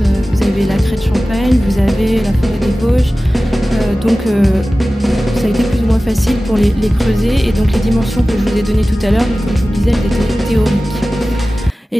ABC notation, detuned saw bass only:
X:1
M:4/4
L:1/16
Q:1/4=164
K:Eb
V:1 name="Detuned saw bass" clef=bass
G,,,6- G,,, G,,,3 F,,,6- | F,,,6- F,,, E,,,3 F,,,4 _D,,2 | E,,,6- E,,, E,,,3 _D,,6- | _D,,6- D,, E,,,3 F,,,4 D,,2 |
F,,,6- F,,, F,,,3 E,,,6- | E,,,6- E,,, F,,,3 G,,,4 E,,,2 | F,,,6- F,,, F,,,3 E,,,6 | G,,,6- G,,, G,,,3 =A,,,4 F,,,2 |]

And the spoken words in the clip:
Euh, vous avez la crête Champagne, vous avez la forêt des Vosges. donc, ça a été plus ou moins facile pour les, creuser. Et donc les dimensions que je vous ai données tout à l'heure, comme je vous le disais, elles étaient théoriques. Et